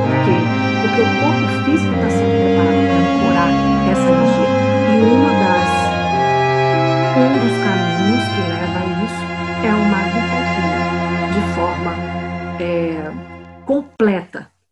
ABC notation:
X:1
M:4/4
L:1/16
Q:1/4=52
K:Fm
V:1 name="Violin"
g8 f8 | a12 =e2 e2 | a16 |]
V:2 name="Violin"
G8 B4 d4 | c4 B c d e =e4 g4 | f16 |]
V:3 name="Viola"
E2 C6 D8 | C B, C D E2 F2 G2 =E F G F E F | F16 |]
V:4 name="Cello" clef=bass
C, B,, A,,2 G,, B,, A,, G,, F,, A,, G,,2 F,, E,, D,,2 | C,,2 A,,2 G,,2 F,,2 C,4 B,,2 A,,2 | F,,16 |]